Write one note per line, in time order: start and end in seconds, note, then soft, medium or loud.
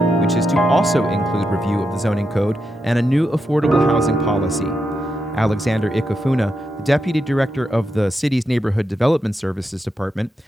0.00 3.67 A#2 soft
0.00 3.68 F3 soft
0.00 3.68 C4 soft
0.00 3.69 D#4 soft
0.00 3.69 G#4 soft
0.00 0.54 D#5 medium
0.00 1.47 F5 soft
0.00 0.55 A#5 medium
0.56 2.51 D#5 medium
0.56 2.51 G#5 soft
0.56 2.15 C6 medium
3.63 6.97 D#2 soft
3.63 6.99 D#3 soft
3.69 7.03 D4 soft
3.69 7.06 F4 soft
3.69 7.01 D#6 medium
3.75 7.09 G4 medium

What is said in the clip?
which is to also include review of the zoning code and a new affordable housing policy. Alexander Ikefuna, the deputy director of the city's Neighborhood Development Services Department,